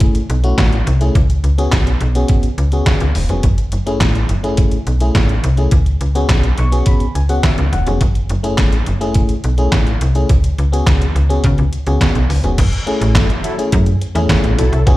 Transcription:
Already playing: fm electric piano A3 C#4 E4 G#4
0.00 kick, closed hi-hat
0.15 closed hi-hat
0.30 fm bass B1, closed hi-hat
0.43 fm electric piano A3 C#4 E4 F#4, closed hi-hat
0.58 fm bass A1, kick, snare, clap, closed hi-hat
0.72 closed hi-hat
0.87 fm bass C2, closed hi-hat
1.01 fm electric piano A3 C#4 E4 G#4, closed hi-hat
1.15 fm bass C#2, kick, closed hi-hat
1.30 closed hi-hat
1.44 fm bass C#2, closed hi-hat
1.58 fm electric piano B3 C#4 F#4 G#4, closed hi-hat
1.72 fm bass B1, kick, snare, clap, closed hi-hat
1.87 closed hi-hat
2.01 fm bass B1, closed hi-hat
2.15 fm electric piano B3 C#4 F#4 G#4, closed hi-hat
2.28 kick, closed hi-hat
2.43 closed hi-hat
2.58 fm bass C#2, closed hi-hat
2.72 fm electric piano B3 C#4 F#4 G#4, closed hi-hat
2.86 kick, snare, clap, closed hi-hat
3.00 fm bass C#2, closed hi-hat
3.15 fm bass E1, open hi-hat
3.29 fm bass F1, fm electric piano B3 C#4 F#4 G#4, closed hi-hat
3.43 fm bass F#1, kick, closed hi-hat
3.58 closed hi-hat
3.72 fm bass F#1, closed hi-hat
3.86 fm electric piano A3 C#4 E4 G#4, closed hi-hat
4.01 fm bass A1, kick, snare, clap, closed hi-hat
4.15 closed hi-hat
4.29 fm bass F#1, closed hi-hat
4.43 fm electric piano A3 C#4 E4 G#4, closed hi-hat
4.57 kick, closed hi-hat
4.71 closed hi-hat
4.87 fm bass B1, closed hi-hat
5.00 fm electric piano A3 C#4 E4 G#4, closed hi-hat
5.15 fm bass A1, kick, snare, clap, closed hi-hat
5.29 closed hi-hat
5.44 fm bass C2, closed hi-hat
5.57 fm electric piano A3 C#4 E4 G#4, closed hi-hat
5.71 fm bass C#2, kick, closed hi-hat
5.86 closed hi-hat
6.01 fm bass C#2, closed hi-hat
6.15 fm electric piano B3 C#4 F#4 G#4, closed hi-hat
6.29 fm bass B1, kick, snare, clap, closed hi-hat
6.44 closed hi-hat
6.58 fm bass B1, fm electric piano C#6, closed hi-hat
6.72 fm electric piano B3 C#4 F#4 G#4, closed hi-hat
6.86 fm electric piano B5, kick, closed hi-hat
7.00 closed hi-hat
7.15 fm bass C#2, fm electric piano G#5, closed hi-hat
7.29 fm electric piano B3 C#4 F#4 G#4 F#5, closed hi-hat
7.43 fm electric piano E5, kick, snare, clap, closed hi-hat
7.58 fm bass C#2, closed hi-hat
7.72 fm bass E1, fm electric piano F#5, closed hi-hat
7.86 fm bass F1, fm electric piano B3 C#4 F#4 G#4, closed hi-hat
8.01 fm bass F#1, kick, closed hi-hat
8.15 closed hi-hat
8.29 fm bass F#1, closed hi-hat
8.43 fm electric piano A3 C#4 E4 G#4, closed hi-hat
8.58 fm bass A1, kick, snare, clap, closed hi-hat
8.72 closed hi-hat
8.86 fm bass F#1, closed hi-hat
9.01 fm electric piano A3 C#4 E4 G#4, closed hi-hat
9.14 kick, closed hi-hat
9.29 closed hi-hat
9.44 fm bass B1, closed hi-hat
9.58 fm electric piano A3 C#4 E4 G#4, closed hi-hat
9.72 fm bass A1, kick, snare, clap, closed hi-hat
9.87 closed hi-hat
10.01 fm bass C2, closed hi-hat
10.15 fm electric piano A3 C#4 E4 G#4, closed hi-hat
10.29 fm bass C#2, kick, closed hi-hat
10.44 closed hi-hat
10.58 fm bass C#2, closed hi-hat
10.72 fm electric piano B3 C#4 F#4 G#4, closed hi-hat
10.87 fm bass C#2, kick, snare, clap, closed hi-hat
11.02 closed hi-hat
11.15 fm bass C#2, closed hi-hat
11.29 fm electric piano B3 C#4 F#4 G#4, closed hi-hat
11.44 fm bass C#3, kick, closed hi-hat
11.58 fm bass C#2, closed hi-hat
11.73 closed hi-hat
11.87 fm bass C#2, fm electric piano B3 C#4 F#4 G#4, closed hi-hat
12.01 kick, snare, clap, closed hi-hat
12.15 fm bass B1, closed hi-hat
12.30 fm bass C#2, open hi-hat
12.44 fm bass F1, fm electric piano B3 C#4 F#4 G#4, closed hi-hat
12.58 fm bass F#1, kick, closed hi-hat, crash
12.73 closed hi-hat
12.87 fm electric piano A3 C#4 E4 G#4, closed hi-hat
13.01 fm bass A1, closed hi-hat
13.15 fm bass F#1, analog polysynth F#3 E4 A4, kick, snare, clap, closed hi-hat
13.30 closed hi-hat
13.43 analog polysynth F#3 E4 A4, closed hi-hat
13.58 fm electric piano A3 C#4 E4 G#4, closed hi-hat
13.72 fm bass F#2, kick, closed hi-hat
13.86 closed hi-hat
14.01 closed hi-hat
14.15 fm bass E2, fm electric piano A3 C#4 E4 G#4, closed hi-hat
14.29 kick, snare, clap, closed hi-hat
14.44 fm bass A1, closed hi-hat
14.57 fm bass B1, analog polysynth F#3 E4 A4, closed hi-hat
14.72 fm bass C2, closed hi-hat
14.86 fm bass C#2, fm electric piano B3 C#4 F#4 G#4, kick, closed hi-hat

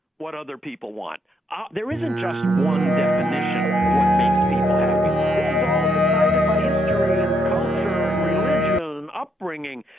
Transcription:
1.91 tanpura A#2
2.43 singing bowl F#3
2.55 tanpura D#3
2.77 native american-style wooden flute F#5
2.85 native american-style wooden flute D#5
3.17 tanpura D#3
3.22 native american-style wooden flute G#5
3.29 native american-style wooden flute F#5
3.64 native american-style wooden flute A#4
3.71 native american-style wooden flute G#5
3.81 tanpura D#2
4.43 tanpura A#2
4.63 native american-style wooden flute D#5
5.05 tanpura D#3
5.40 native american-style wooden flute F#5
5.47 native american-style wooden flute D#5
5.65 tanpura D#3
6.28 tanpura D#2
6.64 native american-style wooden flute C#5
6.90 tanpura A#2
7.53 tanpura D#3
7.88 native american-style wooden flute D#5
8.15 tanpura D#3
8.75 tanpura D#2

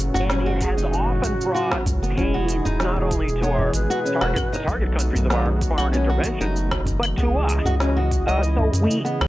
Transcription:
Already playing: analog synth bass F#1, analog synth pad A2 C#3 F#3 C#4 F#4, singing bowl C#4 C#5, native american-style wooden flute A4
0.14 analog synth bass F#1, nylon-string guitar F#4, djembe slap, djembe bass, shaker
0.30 nylon-string guitar C#4, snare, shaker
0.46 nylon-string guitar F#4, djembe tone
0.61 native american-style wooden flute G#4, kick, open hi-hat, shaker
0.77 analog synth bass F#1, nylon-string guitar D#4, shaker
0.93 native american-style wooden flute F#4, shaker
1.24 kick, open hi-hat, shaker
1.40 djembe tone, shaker
1.55 nylon-string guitar F#4, djembe slap, shaker
1.71 nylon-string guitar B3, kick, snare
1.86 analog synth bass C#2, kick, open hi-hat, djembe slap, djembe tone, djembe bass, shaker
2.02 analog synth bass F#1, nylon-string guitar B3, shaker
2.17 analog synth bass E1, analog synth pad B2 E3 G#3 G#4, nylon-string guitar C#4, native american-style wooden flute E4, kick, shaker
2.34 nylon-string guitar F#4
2.49 open hi-hat, shaker
2.65 analog synth bass E1, nylon-string guitar D#4, djembe slap, djembe tone, djembe bass, shaker
2.80 native american-style wooden flute G#4, snare, shaker
2.97 djembe tone
3.11 kick, open hi-hat, shaker
3.28 analog synth bass E1, shaker
3.42 nylon-string guitar B3, native american-style wooden flute C#5, djembe slap, shaker
3.59 djembe bass
3.74 analog synth bass G#1, native american-style wooden flute B4, open hi-hat, shaker
3.90 nylon-string guitar F#4, shaker
4.05 nylon-string guitar C#4, shaker
4.21 analog synth bass E1, nylon-string guitar F#4, snare, djembe slap, claves
4.36 kick, open hi-hat, djembe tone, djembe bass, claves, shaker
4.53 nylon-string guitar D#4, djembe slap, djembe tone, shaker
4.68 analog synth bass B1, analog synth pad D#3 F#3 A3 B3 F#4, native american-style wooden flute A4, kick, shaker
4.99 open hi-hat, shaker
5.15 analog synth bass B1, djembe slap, djembe bass, shaker
5.30 nylon-string guitar B3, native american-style wooden flute G#4, snare, shaker
5.46 djembe tone
5.61 native american-style wooden flute F#4, kick, open hi-hat, shaker
5.78 analog synth bass B1, nylon-string guitar F#4, claves, shaker
5.93 nylon-string guitar C#4, shaker
6.10 nylon-string guitar F#4
6.24 kick, open hi-hat, shaker
6.40 analog synth bass F#1, nylon-string guitar D#4, djembe tone, shaker
6.56 shaker
6.71 kick, snare, claves
6.85 kick, open hi-hat, djembe slap, djembe tone, djembe bass, shaker
7.03 claves, shaker
7.17 analog synth bass C#2, analog synth pad C#3 E3 D#5, nylon-string guitar B3, native american-style wooden flute G#4, kick, shaker
7.49 open hi-hat, shaker
7.65 analog synth bass C#2, nylon-string guitar F#4, djembe slap, djembe tone, djembe bass, shaker
7.80 nylon-string guitar C#4, native american-style wooden flute F#4, snare, shaker
7.97 nylon-string guitar F#4, djembe tone
8.11 kick, open hi-hat, shaker
8.27 analog synth bass C#2, nylon-string guitar D#5, shaker
8.42 native american-style wooden flute E4, djembe slap, shaker
8.59 djembe bass
8.73 analog synth bass F#2, open hi-hat, shaker
8.91 shaker
9.05 nylon-string guitar B3, native american-style wooden flute G#4, shaker
9.21 analog synth bass C#2, snare, djembe slap, claves

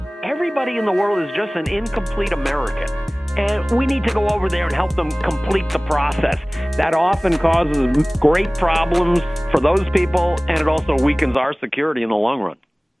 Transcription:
Already playing: woodwind section G#3
0.04 woodwind section F4 G4 D#5
1.66 808-style bass D#1, woodwind section G#3 D#4 F4 C#5, kick, closed hi-hat
1.86 closed hi-hat
1.96 cross-stick
2.06 closed hi-hat
2.27 cross-stick, closed hi-hat
2.47 clap, closed hi-hat
2.67 closed hi-hat
2.88 closed hi-hat
3.08 808-style bass C#2, kick, closed hi-hat
3.28 woodwind section G#3 C#4 C5, closed hi-hat
3.48 closed hi-hat
3.69 closed hi-hat
3.89 cross-stick, closed hi-hat
4.09 clap, closed hi-hat
4.29 808-style bass C2, kick, closed hi-hat
4.50 closed hi-hat
4.70 cross-stick, closed hi-hat
4.90 808-style bass A#1, woodwind section C#4 D#4, kick, closed hi-hat
5.11 closed hi-hat
5.21 cross-stick
5.31 closed hi-hat
5.51 cross-stick, closed hi-hat
5.71 clap, closed hi-hat
5.91 closed hi-hat
6.12 closed hi-hat
6.32 808-style bass F1, kick, closed hi-hat
6.52 808-style bass C2, woodwind section F4 G4 D#5, closed hi-hat
6.73 closed hi-hat
6.83 cross-stick
6.93 closed hi-hat
7.13 808-style bass F1, kick, cross-stick, open hi-hat
7.33 clap, closed hi-hat
7.44 808-style bass F2
7.53 808-style bass F1, kick, closed hi-hat
7.74 closed hi-hat
7.94 cross-stick, closed hi-hat
8.00 closed hi-hat
8.04 closed hi-hat
8.10 closed hi-hat
8.15 808-style bass D#1, woodwind section D#4 F4 C#5, kick, closed hi-hat
8.35 closed hi-hat
8.45 cross-stick
8.55 closed hi-hat
8.75 cross-stick, closed hi-hat
8.96 clap, closed hi-hat
9.16 closed hi-hat
9.36 closed hi-hat
9.57 808-style bass C#2, kick, closed hi-hat
9.77 woodwind section C#4 C5, closed hi-hat
9.97 closed hi-hat
10.17 closed hi-hat
10.37 cross-stick, closed hi-hat
10.58 clap, closed hi-hat
10.78 808-style bass C2, kick, closed hi-hat
10.98 closed hi-hat
11.19 cross-stick, closed hi-hat

